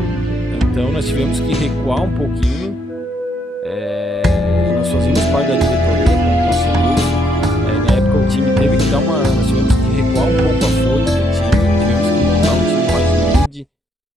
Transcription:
Already playing: A1 F3 C4 D4 A4
0.16 A1 D4
0.61 A1 G#3 B3 E4, kick, floor tom
1.07 A1 E4
1.52 A1 B3, snare
1.97 A1 E4, floor tom
2.43 kick, crash
2.89 B4
3.80 D5
4.24 E1 F3 B3 D4 E4 F4 G#4, kick, floor tom, tambourine
4.45 G#4
4.70 B3
4.93 E1
5.15 D4 E5, snare, tambourine
5.61 E1 G#4, floor tom, tambourine
6.06 E1 B3 F5, kick, floor tom, tambourine
6.12 D5
6.51 E1 D4, tambourine
6.74 floor tom
6.97 E1 G#4, snare, tambourine
7.42 G#1 D4, floor tom, tambourine
7.88 A1 G3 A3 C4 G4 C5, kick, floor tom, tambourine
8.34 C4
8.56 A1, floor tom
8.79 E4, snare, tambourine
9.18 E5
9.24 A1, floor tom, tambourine
9.70 A1 C4 A4, kick, floor tom, tambourine
10.15 A1 E4 B4, tambourine
10.39 floor tom
10.61 A1 C5, snare, tambourine
10.77 G5 B5
10.86 D6
11.06 F1 E4 D5, tambourine
11.52 E1 E3 G#3 B3 D4 F4 G#4 B4, kick, floor tom, tambourine
11.97 D4
12.21 E1 G#5
12.43 F4 E5, snare, tambourine
12.88 E1 B4, floor tom, tambourine
13.34 E1 D4 E5 G#5, kick, floor tom, tambourine

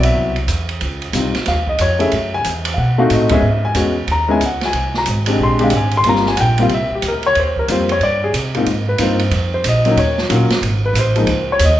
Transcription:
Already playing: B1 F#3 B3 C4 E4
0.03 E5, ride
0.15 C2
0.36 ride
0.47 E2, hi-hat pedal, ride
0.69 ride
0.81 C#2, ride
1.02 ride
1.13 C2 G3 C4 D#4 F4, hi-hat pedal, ride
1.34 muted upright bass stroke, snare, ride
1.46 D#2 F5, snare, ride
1.67 D#5, kick
1.78 F2 C#5, hi-hat pedal, ride
1.99 A3 C#4 E4 G#4 E5, ride
2.12 F#2, ride
2.34 G#5
2.44 E2, hi-hat pedal, ride
2.65 ride
2.74 B2 F5
2.78 F#5
2.98 A3 C4 D#4 F#4 F5
3.10 A2 D#5, hi-hat pedal, ride
3.29 G#3 B3 C#4 G#4 E5, kick, ride
3.42 G#2
3.65 G#5
3.74 E2 G#3 B3 C#4 F#4, hi-hat pedal, ride
4.07 D#2, ride
4.12 A#5
4.28 G#3 B3 C#4 E4 G#5
4.40 C#2, hi-hat pedal, ride
4.46 F#5
4.61 snare, ride
4.66 G#5
4.73 C2, ride
4.94 A#5, snare
5.06 G#1, hi-hat pedal, ride
5.26 G#3 C4 D4 G4, ride
5.38 A#1
5.43 C6
5.59 G#3 C4 D4 G4, ride
5.64 F5
5.70 G#1, hi-hat pedal, ride
5.76 G#5
5.91 ride
5.97 C6
6.04 G1 G3 A#3 C4 F4, ride
6.09 A#5
6.15 snare
6.26 G#5, snare
6.36 A#1 F#5, hi-hat pedal, ride
6.40 G5
6.58 G3 A#3 C4 F4, ride
6.63 F5
6.69 C2, ride
6.74 E5
6.91 muted upright bass stroke
6.95 G4
7.02 D2, hi-hat pedal, ride
7.08 A#4
7.23 C#5, ride
7.35 D#2, ride
7.39 C5
7.56 A#4, kick
7.68 F2 G3 A#3 C4 F4 C5, hi-hat pedal, ride
7.89 C#5, ride
8.00 G2 D5, ride
8.24 G#4
8.33 C3, hi-hat pedal, ride
8.55 G#2 A#3 C4 D#4 F4, ride
8.66 G#2, ride
8.89 B4
8.98 G2 A#3 C4 D#4 F4 C5, hi-hat pedal, ride
9.19 ride
9.31 F2, ride
9.54 C5
9.64 A#1, hi-hat pedal, ride
9.69 D#5
9.85 F#3 A#3 C#4 D#4, ride
9.96 D#2 C#5, ride
10.18 snare
10.29 A#1 F#3 A#3 C#4 F4, hi-hat pedal, ride
10.50 muted upright bass stroke, snare, ride
10.61 G#1, ride
10.86 B4
10.93 A1, hi-hat pedal, ride
10.99 C5
11.16 F3 G#3 A#3 D#4, ride
11.27 C#2, ride
11.52 C#5
11.59 D#2, hi-hat pedal, ride
11.65 D#5

